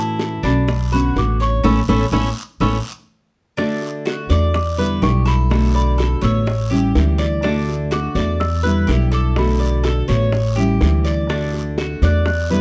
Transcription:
Already playing: upright bass A2, nylon-string guitar E3 A3 C#4 F#4, cuban tres E4, celesta A5
0.19 high bongo, short guiro
0.43 upright bass B1, nylon-string guitar A3 C#4 F#4, cuban tres D4, celesta B5, high bongo, short guiro
0.68 muted nylon-string guitar stroke, high bongo, long guiro
0.92 nylon-string guitar D3 B3 C#4 F#4, cuban tres F#4, celesta B5, high bongo
1.16 upright bass A1, nylon-string guitar D3 B3 C#4 F#4, celesta D6, high bongo, low bongo, short guiro
1.40 cuban tres C#5, celesta C#6, high bongo, short guiro
1.64 upright bass A1, nylon-string guitar A3 B3 C#4, cuban tres C#4 E4 A4, celesta B5 C#6 E6, low bongo, long guiro
1.88 upright bass A1, nylon-string guitar A3 B3 C#4, cuban tres C#4 E4 A4, celesta B5 C#6 E6, low bongo, long guiro
2.12 upright bass A1, nylon-string guitar A3 B3 C#4, cuban tres C#4 E4 A4, celesta B5 C#6 E6, low bongo, long guiro
2.60 upright bass A1, nylon-string guitar A3 B3 C#4, cuban tres C#4 E4 A4, celesta B5 C#6 E6, low bongo, long guiro
3.57 nylon-string guitar D3 A3 D4 F#4, cuban tres D4, high bongo, long guiro
3.82 high bongo
4.05 cuban tres F#4, high bongo, short guiro
4.29 upright bass E2, nylon-string guitar A3 D4 F#4, cuban tres D5, celesta D6, short guiro
4.54 celesta D6, muted nylon-string guitar stroke, high bongo, long guiro
4.78 nylon-string guitar D3 G3 B3 E4, cuban tres B4, high bongo
5.02 upright bass B1, nylon-string guitar D3 G3 B3 E4, cuban tres G4, celesta C#6, high bongo, low bongo, short guiro
5.25 cuban tres A4, celesta B5, high bongo, short guiro
5.50 nylon-string guitar B2 D3 A3 B3 F#4, high bongo, long guiro
5.74 cuban tres D5, celesta B5, high bongo
5.98 cuban tres A4, high bongo, short guiro
6.21 upright bass A1, nylon-string guitar D3 A3 B3 F#4, cuban tres C#5, celesta E6, short guiro
6.46 muted nylon-string guitar stroke, high bongo, long guiro
6.70 nylon-string guitar G3 C#4 E4, cuban tres G4, high bongo
6.95 upright bass D2, nylon-string guitar E3 G3 C#4 E4, high bongo, low bongo, short guiro
7.18 cuban tres D5, high bongo, short guiro
7.42 nylon-string guitar D3 A3 D4 F#4, cuban tres D4, high bongo, long guiro
7.69 high bongo
7.91 cuban tres F#4, celesta D6, high bongo, short guiro
8.15 upright bass E2, nylon-string guitar A3 D4 F#4, cuban tres D5, short guiro
8.40 celesta E6, muted nylon-string guitar stroke, high bongo, long guiro
8.63 nylon-string guitar D3 G3 B3 E4, cuban tres B4, high bongo
8.87 upright bass B1, nylon-string guitar D3 G3 B3 E4, cuban tres G4, high bongo, low bongo, short guiro
9.12 cuban tres A4, celesta D6, high bongo, short guiro
9.36 nylon-string guitar B2 D3 A3 B3 F#4, celesta B5, high bongo, long guiro
9.59 cuban tres D5, high bongo
9.84 cuban tres A4, high bongo, short guiro
10.08 upright bass A1, nylon-string guitar D3 A3 B3 F#4, cuban tres C#5, short guiro
10.32 muted nylon-string guitar stroke, high bongo, long guiro
10.56 nylon-string guitar G3 C#4 E4, cuban tres G4, high bongo
10.81 upright bass D2, nylon-string guitar E3 G3 C#4 E4, high bongo, low bongo, short guiro
11.05 cuban tres D5, high bongo, short guiro
11.29 nylon-string guitar D3 A3 D4 F#4, cuban tres D4, high bongo, long guiro
11.54 high bongo
11.78 cuban tres F#4, high bongo, short guiro
12.02 upright bass E2, nylon-string guitar A3 D4 F#4, cuban tres D5, celesta F#6, short guiro
12.26 celesta F#6, muted nylon-string guitar stroke, high bongo, long guiro
12.50 nylon-string guitar D3 G3 B3 E4, cuban tres B4, high bongo

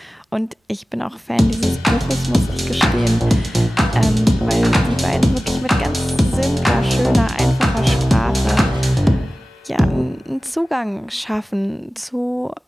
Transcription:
1.39 kick, closed hi-hat, ride
1.53 closed hi-hat, ride
1.63 analog synth bass F1, open hi-hat, ride
1.86 kick, snare, clap, closed hi-hat, ride
2.01 analog synth bass F1, closed hi-hat
2.11 open hi-hat, ride
2.25 closed hi-hat
2.34 kick, closed hi-hat, ride
2.49 analog synth bass F1
2.59 open hi-hat, ride
2.73 closed hi-hat, ride
2.82 analog synth bass A#1, kick, snare, clap, closed hi-hat, ride
2.97 snare
3.07 snare, open hi-hat, ride
3.21 analog synth bass A#1, closed hi-hat
3.31 kick, closed hi-hat, ride
3.45 closed hi-hat
3.55 analog synth bass A#1, open hi-hat, ride
3.78 kick, snare, clap, closed hi-hat, ride
3.93 analog synth bass A#1, closed hi-hat
4.03 kick, open hi-hat, ride
4.17 closed hi-hat, ride
4.27 kick, closed hi-hat, ride
4.41 analog synth bass A#1
4.50 snare, open hi-hat, ride
4.64 clap, open hi-hat
4.74 analog synth bass F1, kick, snare, clap, closed hi-hat, ride
4.89 snare
4.99 open hi-hat, ride
5.13 analog synth bass F1, closed hi-hat
5.22 kick, closed hi-hat, ride
5.36 closed hi-hat, ride
5.47 analog synth bass F1, open hi-hat, ride
5.70 kick, snare, clap, closed hi-hat, ride
5.85 analog synth bass F1, closed hi-hat
5.95 open hi-hat, ride
6.09 closed hi-hat
6.19 kick, closed hi-hat, ride
6.33 analog synth bass F1
6.42 open hi-hat, ride
6.57 closed hi-hat, ride
6.66 analog synth bass C2, kick, snare, clap, closed hi-hat, ride
6.81 snare
6.90 snare, open hi-hat, ride
7.05 analog synth bass C2, closed hi-hat
7.15 kick, closed hi-hat, ride
7.29 closed hi-hat
7.39 analog synth bass C2, open hi-hat, ride
7.62 kick, snare, clap, closed hi-hat, ride
7.77 analog synth bass C2, closed hi-hat
7.87 kick, snare, open hi-hat, ride
8.01 closed hi-hat
8.11 kick, closed hi-hat, ride
8.25 analog synth bass C2
8.35 snare, open hi-hat, ride
8.48 clap, open hi-hat
8.59 analog synth bass C2, kick, snare, clap, closed hi-hat, ride
8.73 snare
8.83 open hi-hat, ride
8.97 analog synth bass G1, closed hi-hat
9.07 analog synth bass F1, kick
9.79 analog synth bass F1, kick

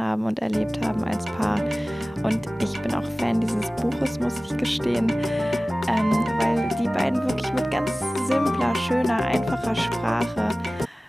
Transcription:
0.53 fingered electric bass A#1, grand piano D3 D4 D5, high conga, high timbale, maracas
0.68 high conga, maracas
0.83 grand piano F3 F4 A4, high conga, high timbale, low timbale, claves, maracas
0.97 fingered electric bass F2, high conga, maracas
1.12 grand piano F3 F4 A4, high conga, high timbale, maracas
1.26 grand piano F3 F4 A4, high conga, high timbale, claves, maracas
1.42 fingered electric bass D#2, high conga, low timbale, maracas
1.57 grand piano D3 D4 D5, high conga, high timbale, maracas
1.71 high conga, high timbale, claves, maracas
1.87 grand piano G3 G4 A#4, high conga, maracas
2.01 high conga, high timbale, low timbale, maracas
2.16 fingered electric bass A#1, grand piano D3 D4 D5, high conga, maracas
2.31 high conga, high timbale, claves, maracas
2.45 fingered electric bass A1, grand piano G3 G4 A#4, high conga, maracas
2.60 fingered electric bass G1, high conga, high timbale, low timbale, maracas
2.74 grand piano D3 D4 D5, high timbale, claves, maracas
2.89 grand piano D3 D4 D5, high conga, high timbale, maracas
3.04 high conga, maracas
3.19 grand piano F3 F4 G4, high conga, high timbale, low timbale, claves, maracas
3.34 fingered electric bass A#1, high conga, maracas
3.48 grand piano F3 F4 G4, high conga, high timbale, maracas
3.62 grand piano F3 F4 G4, high conga, high timbale, claves, maracas
3.77 fingered electric bass D#2, high conga, low timbale, maracas
3.92 grand piano D3 D4 D5, high conga, high timbale, maracas
4.05 high conga, high timbale, claves, maracas
4.20 grand piano G3 G4 A#4, high conga, maracas
4.36 high conga, high timbale, low timbale, maracas
4.50 fingered electric bass D#2, grand piano D3 D4 D5, high conga, maracas
4.65 high conga, high timbale, claves, maracas
4.79 fingered electric bass C2, grand piano G3 G4 A#4, high conga, maracas
4.94 fingered electric bass A#1, high conga, high timbale, low timbale, maracas
5.08 grand piano D3 D4 D5, high timbale, claves, maracas
5.23 grand piano D3 D4 D5, high bongo, high conga, high timbale, maracas
5.28 flute D5
5.39 grand piano A3 A4 A5, high bongo, high conga, maracas
5.53 high bongo, high conga, high timbale, low timbale, claves, maracas
5.68 fingered electric bass F2, grand piano F3 F4 F5, flute A#5, high bongo, high conga, maracas
5.83 flute A#5, high bongo, high conga, high timbale, maracas
5.96 grand piano D3 D4 D5, flute C6, high bongo, high conga, high timbale, claves, maracas
6.11 fingered electric bass D#2, grand piano F3 F4 F5, high bongo, low bongo, high conga, low timbale, maracas
6.26 grand piano A#3 A#4 A#5, flute A#5, high conga, high timbale, maracas
6.40 grand piano D#3 D#4 D#5, high bongo, high conga, high timbale, claves, maracas
6.56 grand piano G3 G4 G5, flute G5, high bongo, high conga, maracas
6.70 flute F5, high bongo, high conga, high timbale, low timbale, maracas
6.84 fingered electric bass G2, grand piano A#3 A#4 A#5, flute D#5, high bongo, maracas
6.99 high bongo, high conga, low conga, high timbale, claves, maracas
7.14 grand piano D#4 D#5 D#6, high bongo, high conga, low conga, maracas
7.28 fingered electric bass C2, high bongo, low bongo, high conga, high timbale, low timbale, maracas
7.44 grand piano G3 G4 G5, high conga, high timbale, claves, maracas
7.57 grand piano D#3 D#4 D#5, flute D#5, high bongo, high conga, high timbale, maracas
7.72 grand piano C4 C5 C6, high bongo, high conga, maracas
7.87 high bongo, high conga, high timbale, low timbale, claves, maracas
8.01 fingered electric bass G2, grand piano G3 G4 G5, flute C6, high bongo, high conga, maracas
8.15 flute C6, high bongo, high conga, high timbale, maracas
8.30 grand piano D#3 D#4 D#5, flute D6, high bongo, high conga, high timbale, claves, maracas
8.45 fingered electric bass F2, grand piano G3 G4 G5, high bongo, low bongo, high conga, low timbale, maracas
8.59 grand piano C4 C5 C6, flute C6, high conga, high timbale, maracas
8.75 grand piano F3 F4 F5, high bongo, high conga, high timbale, claves, maracas
8.89 grand piano A3 A4 A5, flute A5, high bongo, high conga, maracas
9.04 flute A5, high bongo, high conga, high timbale, maracas
9.18 fingered electric bass C2, grand piano C4 C5 C6, flute F5, high bongo, high conga, maracas
9.33 low bongo, high conga, low conga, low timbale, claves, maracas
9.47 grand piano F4 F5 F6, low bongo, high conga, low conga, maracas
9.63 fingered electric bass A#1, high conga, low timbale, maracas
9.77 grand piano A#3 A#4 A#5, low bongo, low timbale, claves, maracas
9.92 grand piano F3 F4 F5, high bongo, high conga, high timbale, maracas
10.07 grand piano D4 D5 D6, high bongo, high conga, maracas
10.21 high bongo, high conga, high timbale, low timbale, claves, maracas
10.36 fingered electric bass F2, grand piano A#3 A#4 A#5, high bongo, high conga, maracas
10.50 high bongo, high conga, high timbale, maracas
10.65 grand piano F3 F4 F5, high bongo, high conga, high timbale, claves, maracas
10.80 fingered electric bass C2, grand piano A#3 A#4 A#5, high bongo, low bongo, high conga, low timbale, maracas

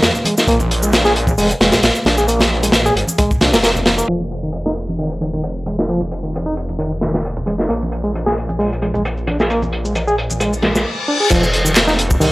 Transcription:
0.03 detuned saw bass F2, snare, closed hi-hat, shaker
0.15 low conga, shaker
0.25 reed electric piano G#3, closed hi-hat, high conga
0.38 reed electric piano D#4, snare, shaker
0.47 detuned saw bass A#1, reed electric piano A#3, kick, closed hi-hat, shaker
0.60 high conga, low conga, shaker
0.71 closed hi-hat
0.83 reed electric piano G#3, shaker
0.92 snare, closed hi-hat, high conga, shaker
1.05 reed electric piano G#4, snare, shaker
1.16 closed hi-hat
1.27 kick, high conga, shaker
1.38 detuned saw bass F1, reed electric piano G#3, open hi-hat, shaker
1.49 closed hi-hat, shaker
1.60 detuned saw bass F1, reed electric piano G#3, snare, closed hi-hat, high conga
1.72 detuned saw bass A#1, reed electric piano G#3, snare, closed hi-hat, low conga, shaker
1.83 detuned saw bass A#1, snare, closed hi-hat, shaker
1.95 shaker
2.05 detuned saw bass A#1, reed electric piano D4, snare, closed hi-hat, high conga
2.18 reed electric piano G#4, shaker
2.28 reed electric piano A#3, closed hi-hat, shaker
2.40 snare, closed hi-hat, high conga, low conga, shaker
2.63 reed electric piano G#3, closed hi-hat, shaker
2.72 snare, closed hi-hat, high conga, shaker
2.86 reed electric piano G#4, shaker
2.96 detuned saw bass G#1, closed hi-hat
3.07 high conga, shaker
3.18 reed electric piano G#3, kick, closed hi-hat, shaker
3.31 kick, shaker
3.41 detuned saw bass C2, reed electric piano D4, snare, closed hi-hat, high conga, low conga
3.53 detuned saw bass F1, reed electric piano A#3, snare, closed hi-hat, shaker
3.63 reed electric piano A#3, snare, closed hi-hat, shaker
3.75 low conga, shaker
3.86 reed electric piano A#3, snare, closed hi-hat, high conga
3.98 reed electric piano A#3, shaker
4.08 detuned saw bass F1, reed electric piano F3, closed hi-hat
4.21 high conga
4.32 closed hi-hat
4.43 reed electric piano D#3, shaker
4.53 closed hi-hat, high conga, shaker
4.66 reed electric piano D#4, snare, shaker
4.76 closed hi-hat
4.88 muted conga, high conga, shaker
4.98 reed electric piano D#3, open hi-hat, shaker
5.11 closed hi-hat, shaker
5.21 reed electric piano D#3, closed hi-hat, high conga
5.33 reed electric piano D#3, low conga, shaker
5.43 closed hi-hat, muted conga, shaker
5.57 shaker
5.66 reed electric piano G#3, closed hi-hat, high conga
5.79 reed electric piano D#4, snare, shaker
5.88 reed electric piano F3, closed hi-hat, shaker
6.01 high conga, low conga, shaker
6.11 closed hi-hat
6.23 reed electric piano D#3, shaker
6.34 closed hi-hat, high conga, shaker
6.46 reed electric piano D#4, shaker
6.57 closed hi-hat
6.69 muted conga, high conga, shaker
6.79 reed electric piano D#3, closed hi-hat, shaker
6.92 shaker
7.01 reed electric piano D#3, snare, closed hi-hat, high conga, low conga
7.14 reed electric piano D#3, snare, shaker
7.25 closed hi-hat, shaker
7.37 low conga, shaker
7.46 reed electric piano G#3, closed hi-hat, high conga
7.58 reed electric piano D#4, snare, shaker
7.69 detuned saw bass A#1, reed electric piano A#3, closed hi-hat, shaker
7.82 high conga, shaker
7.92 closed hi-hat
8.04 reed electric piano G#3, shaker
8.13 closed hi-hat, high conga, shaker
8.26 reed electric piano G#4, snare, shaker
8.38 closed hi-hat
8.49 muted conga, high conga, shaker
8.59 reed electric piano G#3, open hi-hat, shaker
8.72 closed hi-hat, shaker
8.82 reed electric piano G#3, closed hi-hat, high conga
8.94 reed electric piano G#3, low conga, shaker
9.05 closed hi-hat, muted conga, shaker
9.17 shaker
9.27 reed electric piano D4, closed hi-hat, high conga
9.40 reed electric piano G#4, snare, shaker
9.50 reed electric piano A#3, closed hi-hat, shaker
9.62 high conga, low conga, shaker
9.72 closed hi-hat
9.85 reed electric piano G#3, shaker
9.95 closed hi-hat, high conga, shaker
10.07 reed electric piano G#4, shaker
10.18 closed hi-hat
10.30 muted conga, high conga, shaker
10.40 reed electric piano G#3, closed hi-hat, reverse cymbal, shaker
10.53 shaker
10.62 reed electric piano G#3, snare, closed hi-hat, high conga, low conga
10.75 reed electric piano G#3, snare, shaker
11.08 reed electric piano D4
11.20 reed electric piano G#4
11.30 detuned saw bass F1, reed electric piano F3, kick, closed hi-hat, crash, shaker
11.43 shaker
11.53 closed hi-hat
11.65 reed electric piano D#3, shaker
11.76 snare, clap, closed hi-hat, shaker
11.88 reed electric piano D#4, snare, shaker
11.99 closed hi-hat
12.11 kick, shaker
12.20 detuned saw bass C2, reed electric piano D#3, open hi-hat, shaker

